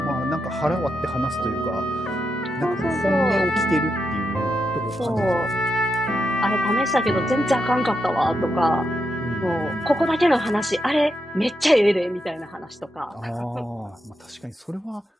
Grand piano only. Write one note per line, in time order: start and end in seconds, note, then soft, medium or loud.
0.00 0.69 E1 medium
0.00 0.69 E2 medium
0.00 0.70 G3 soft
0.00 0.69 B3 soft
0.00 0.69 E4 soft
0.66 1.35 D#1 medium
0.66 1.36 D#2 medium
1.38 2.04 A3 soft
1.38 2.04 B3 soft
1.38 2.05 F#4 soft
2.08 2.76 A3 soft
2.08 2.76 B3 soft
2.08 2.76 F#4 medium
2.78 3.52 E1 medium
2.78 3.53 E2 medium
3.55 4.31 G3 medium
3.55 4.31 B3 soft
3.55 4.31 E4 medium
4.34 5.15 A1 medium
4.34 5.14 A3 medium
4.34 5.13 C4 medium
4.34 5.14 E4 medium
5.16 6.04 B1 medium
6.07 7.04 G3 medium
6.07 7.04 B3 medium
6.07 7.04 E4 medium
7.07 8.20 B1 medium
7.07 8.20 A3 medium
7.07 8.20 B3 medium
7.07 8.20 D#4 medium
8.23 12.70 E2 medium
8.30 12.77 B2 medium
8.38 12.85 G3 soft
8.44 12.91 B3 medium
8.51 12.98 E4 soft
8.58 13.05 G4 soft